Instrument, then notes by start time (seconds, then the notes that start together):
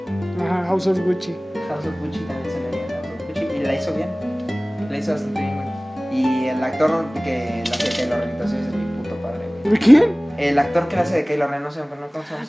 nylon-string guitar
0.07 G2 A4
0.22 F4
0.39 A3 G4
0.69 C#4
0.97 A3 A4
1.26 C#4
1.55 A3 A#4
1.83 F2 A4
2.14 A3
2.30 C5
2.44 D4 B4
2.73 A3 C5
2.89 D5
3.03 D4 E5
3.20 C5
3.36 A3 D5
3.49 C5
3.64 F#2 D#5
3.94 A3
4.21 A3 B3
4.49 G#2 E5
4.78 G#3
5.08 G#3 B3
5.36 G2 G5
5.66 A3
5.96 C#4
6.24 A4 A5
6.56 C#4
6.73 F5
6.87 A3 E5
7.16 F2 F5
7.48 A3
7.80 A3 D4 D5
8.11 E2 D5
8.42 G#3
8.72 G#3 E4 C5
9.04 F2 B4
9.35 A3
9.65 A3 C4 A4
9.81 F4
9.96 E2 G#4
10.30 B3
10.63 B3 D4 B4
10.94 A2 A3
10.98 C4 A4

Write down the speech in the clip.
Ajá, House of Gucci. House of Gucci también salió en House of Gucci. Y la hizo bien. La hizo bastante bien, güey. Y el actor que la hace de Kylo Ren, entonces es mi puto padre, güey. ¿De quién? El actor que la hace de Kylo Ren, no sé, no cómo se llama.